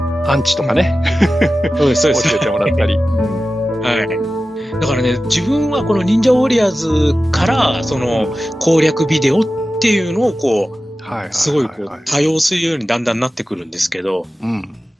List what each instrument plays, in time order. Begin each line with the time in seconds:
Already playing: fingered electric bass E1, grand piano E3 B3, soft synth lead D5
0.28 grand piano B4
0.75 fingered electric bass E1, grand piano B3, soft synth lead E5
1.23 grand piano G#4, soft synth lead D5
1.71 grand piano B3
1.97 soft synth lead D5
2.19 grand piano B4
2.69 fingered electric bass E1, grand piano B3, soft synth lead C#5
3.18 fingered electric bass A1, grand piano A3
3.69 grand piano E4, soft synth lead A4
4.20 grand piano A3
4.72 fingered electric bass G#1, grand piano E4, soft synth lead B4
5.25 grand piano A3, soft synth lead A4
5.78 fingered electric bass A1, grand piano E4
6.33 grand piano A3
6.89 fingered electric bass E1, grand piano E4
7.34 grand piano A1
7.39 grand piano E2
7.44 fingered electric bass A1, grand piano E3
7.48 grand piano A3, soft synth lead A4
7.55 grand piano B3
7.60 grand piano C#4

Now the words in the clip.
アンチとかね、そうです、そうです。教えてもらったり。うんはい。だからね、自分はこの忍者ウォリアーズから、その、攻略ビデオっていうのをこう、すごいこう、多用するようにだんだんなってくるんですけど、うん